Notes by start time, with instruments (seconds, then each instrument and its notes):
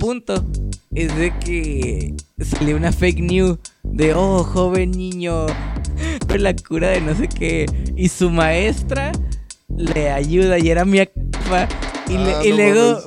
0.36 detuned saw bass G1, kick, closed hi-hat
0.54 closed hi-hat
0.73 closed hi-hat
0.91 detuned saw bass G1
1.09 snare, closed hi-hat
1.46 closed hi-hat
1.64 closed hi-hat
1.74 detuned saw bass D2
1.82 kick, closed hi-hat
2.01 closed hi-hat
2.19 closed hi-hat
2.37 detuned saw bass G1
2.55 detuned saw bass D1, snare, closed hi-hat
2.74 detuned saw bass D2
2.84 kick
2.92 closed hi-hat
3.10 closed hi-hat
3.29 kick, closed hi-hat
3.47 closed hi-hat
3.65 closed hi-hat
3.84 detuned saw bass G1
4.02 snare, closed hi-hat
4.38 closed hi-hat
4.57 closed hi-hat
4.75 kick, closed hi-hat
4.93 closed hi-hat
5.12 closed hi-hat
5.30 detuned saw bass G1
5.48 snare, closed hi-hat
5.66 detuned saw bass A1
5.76 detuned saw bass D2, kick
5.85 closed hi-hat
6.03 closed hi-hat
6.21 detuned saw bass F1, kick, closed hi-hat
6.40 closed hi-hat
6.58 closed hi-hat
6.76 detuned saw bass F1
6.94 snare, closed hi-hat
7.31 closed hi-hat
7.49 closed hi-hat
7.59 detuned saw bass C2
7.68 kick, closed hi-hat
7.86 closed hi-hat
8.22 detuned saw bass F1
8.41 detuned saw bass C2, snare, closed hi-hat
8.59 detuned saw bass C2
8.69 kick
8.77 closed hi-hat
8.96 closed hi-hat
9.14 kick, closed hi-hat
9.32 closed hi-hat
9.50 closed hi-hat
9.69 detuned saw bass F1
9.87 snare, closed hi-hat
10.24 closed hi-hat
10.42 closed hi-hat
10.60 kick, closed hi-hat
10.79 closed hi-hat
10.97 closed hi-hat
11.15 detuned saw bass F1
11.34 snare, closed hi-hat
11.46 snare
11.52 detuned saw bass D1, closed hi-hat
11.58 kick, snare
11.70 snare, closed hi-hat
11.82 snare
11.88 closed hi-hat
11.95 snare
12.07 detuned saw bass G1, kick, closed hi-hat
12.25 cross-stick, closed hi-hat
12.43 closed hi-hat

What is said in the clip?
punto es de que salió una fake news de, oh, joven niño, la cura de no sé qué. Y su maestra le ayuda y era Mia Khalifa. Y, le- Ah, y no luego mames.